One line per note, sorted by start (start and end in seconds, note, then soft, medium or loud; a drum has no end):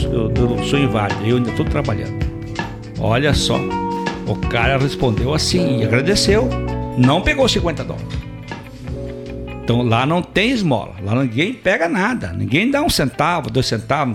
0.00 0.32 A#1 medium
0.00 0.35 D3 medium
0.00 0.35 B3 medium
0.00 0.34 D4 medium
0.00 0.37 F#4 medium
0.00 0.37 G#4 medium
0.00 0.38 C#5 medium
0.30 3.25 A2 medium
0.30 3.26 A3 medium
0.35 0.88 A1 loud
0.35 3.28 D4 medium
0.35 3.29 F#5 medium
0.35 kick loud
0.35 closed hi-hat medium
0.35 shaker medium
0.41 3.31 G4 medium
0.41 3.32 B4 medium
0.57 0.72 F#4 medium
0.57 shaker medium
0.74 1.44 G4 medium
0.74 shaker soft
1.10 cross-stick loud
1.10 closed hi-hat medium
1.10 shaker medium
1.30 muted fingered electric bass stroke soft
1.30 shaker soft
1.47 2.54 G1 medium
1.47 2.55 E4 medium
1.47 shaker soft
1.67 kick medium
1.85 closed hi-hat medium
1.85 shaker medium
2.05 shaker soft
2.21 kick medium
2.21 shaker soft
2.55 cross-stick loud
2.55 closed hi-hat medium
2.55 shaker medium
2.83 shaker medium
2.95 3.14 A1 medium
2.95 shaker soft
3.26 5.47 F#3 medium
3.26 5.49 C#4 medium
3.32 3.84 F#1 loud
3.32 5.52 G3 medium
3.32 5.51 E4 soft
3.32 kick loud
3.32 closed hi-hat medium
3.32 shaker medium
3.40 5.54 A#4 medium
3.54 3.68 F#4 medium
3.54 shaker medium
3.70 4.40 A#4 medium
3.70 shaker soft
3.91 shaker soft
4.06 cross-stick loud
4.06 closed hi-hat medium
4.06 shaker medium
4.26 muted fingered electric bass stroke soft
4.26 shaker soft
4.43 4.76 F#1 medium
4.43 5.51 F#4 medium
4.43 kick medium
4.43 shaker soft
4.63 kick medium
4.80 closed hi-hat medium
4.80 shaker medium
5.01 shaker soft
5.17 5.55 E1 medium
5.17 kick loud
5.17 shaker soft
5.52 6.21 B2 medium
5.52 6.25 B3 medium
5.52 6.28 D4 medium
5.57 6.30 A4 medium
5.57 6.30 C#5 medium
6.23 8.81 B2 medium
6.23 8.82 B3 soft
6.29 6.81 B1 medium
6.29 8.84 D4 soft
6.29 8.86 A4 soft
6.29 kick loud
6.29 closed hi-hat medium
6.29 shaker medium
6.36 6.40 C5 soft
6.43 8.91 C#5 medium
6.50 6.65 F#4 medium
6.50 shaker medium
6.68 7.37 A4 medium
6.68 shaker soft
7.03 cross-stick loud
7.03 closed hi-hat medium
7.03 shaker medium
7.23 muted fingered electric bass stroke soft
7.23 shaker soft
7.40 8.47 A1 medium
7.40 8.48 B4 medium
7.40 shaker soft
7.60 kick medium
7.77 closed hi-hat medium
7.77 shaker medium
7.98 shaker soft
8.14 kick medium
8.14 shaker soft
8.48 cross-stick loud
8.48 closed hi-hat medium
8.48 shaker medium
8.75 shaker soft
8.82 11.77 B2 medium
8.82 11.78 B3 medium
8.87 9.07 B1 medium
8.87 11.80 D4 medium
8.87 11.81 F#4 medium
8.87 kick loud
8.87 shaker soft
8.93 11.83 G#4 medium
8.93 11.84 C#5 medium
9.26 9.77 B1 medium
9.26 closed hi-hat medium
9.48 9.61 G#4 medium
9.63 10.33 G#4 medium
9.99 cross-stick loud
9.99 closed hi-hat medium
10.21 muted fingered electric bass stroke soft
10.37 10.70 B1 medium
10.37 11.44 E4 medium
10.56 kick medium
10.73 closed hi-hat medium
11.11 11.44 G#1 medium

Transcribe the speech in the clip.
eu, eu não sou inválido, eu ainda estou trabalhando. Olha só, o cara respondeu assim e agradeceu. Não pegou 50 dólares. Então lá não tem esmola, lá ninguém pega nada, ninguém dá um centavo, dois centavos,